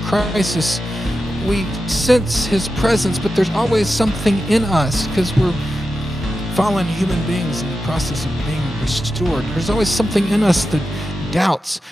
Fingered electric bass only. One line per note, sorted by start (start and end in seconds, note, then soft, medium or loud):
0.00 0.15 A1 medium
0.19 1.01 A#1 loud
1.05 1.46 D#1 loud
1.48 1.89 A1 loud
1.91 2.32 D1 medium
2.35 2.75 D1 loud
2.78 3.18 F1 loud
3.22 3.62 A1 loud
3.65 4.05 D1 medium
4.07 4.48 G1 loud
4.51 4.91 D1 medium
4.94 5.34 D1 loud
5.37 6.19 D1 loud
6.24 7.06 A1 loud
7.10 7.92 A#1 loud
7.96 8.36 D#1 loud
8.40 8.80 A1 loud
8.83 9.23 D1 medium
9.26 9.66 D1 medium
9.69 10.09 F1 medium
10.12 10.52 A1 loud
10.56 11.37 G1 loud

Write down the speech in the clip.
crisis we sense his presence but there's always something in us because we're fallen human beings in the process of being restored there's always something in us that doubts